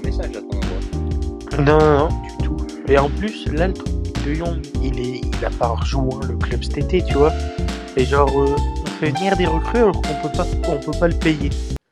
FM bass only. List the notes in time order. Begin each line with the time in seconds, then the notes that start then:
0.05 G1
0.53 G1
0.63 G1
0.93 D#2
1.41 A#1
1.52 A#1
1.81 D#2
2.10 A#1
2.40 C2
2.88 C2
2.99 C2
3.46 A#1
3.57 A#1
3.76 F2
3.86 F2
4.16 A#1
4.46 C2
4.75 G1
5.23 G1
5.34 G1
5.63 D#2
5.93 A1
6.11 E2
6.22 E2
6.52 C2
6.81 C#2
7.11 D2
7.59 F2
7.99 D2
8.28 C2
8.57 C2
9.06 C3
9.35 G1
9.46 A1
9.94 A1
10.34 F1
10.93 F1
11.41 F2
11.70 C2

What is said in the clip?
message là qu'on envoie. Non, non, non, du tout. Et en plus, là, le truc, De Jong, il est, il a pas rejoint le club cet été, tu vois. Et genre, euh, on fait venir des recrues alors qu'on peut pas, on peut pas le payer.